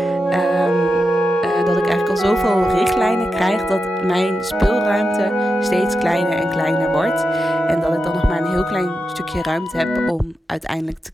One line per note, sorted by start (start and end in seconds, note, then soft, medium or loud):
0.00 0.57 F3 medium
0.00 0.68 C#4 medium
0.27 1.04 B4 soft
0.27 1.03 C#5 soft
0.27 1.04 G#5 soft
0.66 1.34 F3 medium
0.66 1.45 A#4 medium
1.05 1.80 B4 soft
1.05 1.79 C#5 medium
1.05 1.80 G#5 soft
1.43 2.03 F3 medium
1.43 2.21 G#4 medium
1.80 2.19 B4 soft
1.80 2.17 C#5 soft
1.80 2.19 G#5 soft
2.18 2.87 F#3 medium
2.18 3.17 F#4 medium
2.18 2.57 A#4 soft
2.18 2.55 E5 medium
2.18 2.58 G#5 soft
2.56 3.33 A#4 soft
2.56 3.31 E5 soft
2.56 3.32 G#5 soft
2.97 3.63 F#3 medium
3.32 3.71 E4 medium
3.32 4.10 A#4 soft
3.32 4.09 E5 soft
3.32 4.10 G#5 medium
3.72 4.42 F#3 medium
4.12 4.51 A#4 soft
4.12 4.50 E5 soft
4.12 4.52 G#5 soft
4.50 6.15 G#3 medium
4.50 5.31 D#4 medium
4.50 5.26 B4 soft
4.50 5.26 F#5 medium
4.50 5.27 G#5 soft
5.30 6.15 B3 medium
5.30 6.15 B4 soft
5.30 6.11 F#5 soft
5.30 6.12 G#5 soft
6.12 7.02 E3 soft
6.12 7.02 C#4 medium
6.12 7.03 C#5 soft
6.12 7.00 F#5 soft
6.12 7.05 A#5 soft
7.00 9.39 D#3 soft
7.00 7.96 E4 medium
7.00 7.76 B4 soft
7.00 7.75 F#5 soft
7.00 7.71 B5 soft
7.92 8.85 D#4 soft
7.92 9.39 B4 soft
7.92 9.39 F#5 soft
7.92 8.37 B5 soft
8.41 8.85 D#6 soft
8.86 9.33 C#6 soft
9.32 9.74 B5 soft
9.72 10.11 B2 soft
9.72 10.11 G#3 soft
9.72 10.11 B3 medium
9.72 10.11 B4 soft
9.72 10.11 D#5 soft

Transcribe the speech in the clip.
Um, uh, dat ik eigenlijk al zoveel richtlijnen krijg dat mijn speelruimte steeds kleiner en kleiner wordt. En dat ik dan nog maar een heel klein stukje ruimte heb om uiteindelijk te